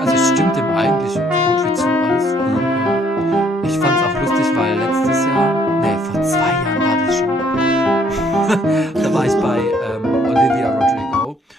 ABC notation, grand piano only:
X:1
M:4/4
L:1/8
Q:1/4=192
K:Fm
V:1 name="Grand piano"
[C,Cc]2 [G,Gg]2 [=E,=E=e] [G,Gg]2 [_E,_E_e]- | [E,Ee] [F,Ff]2 [Ccc']2 [F,Ff]2 [Ccc'] | [C,Cc]2 [G,Gg]2 [=E,=E=e] [G,Gg]2 [_E,_E_e]- | [E,Ee] [F,Ff]2 [Ccc']2 [F,Ff]2 [Ccc'] |
[C,Cc]2 [G,Gg]2 [=E,=E=e] [G,Gg]2 [_E,_E_e]- | [E,Ee] [F,Ff]2 [Ccc']2 [F,Ff]2 [Ccc'] | [C,Cc]2 [G,Gg]2 [=E,=E=e] [G,Gg]2 [_E,_E_e] | z3 G [GA] B c =A |
(3B d =e g f e g b d' |]
V:2 name="Grand piano" clef=bass
z8 | z8 | z8 | z8 |
z8 | z8 | z8 | z [F,A,E]3 [F,A,E] z3 |
[C,B,=E]8 |]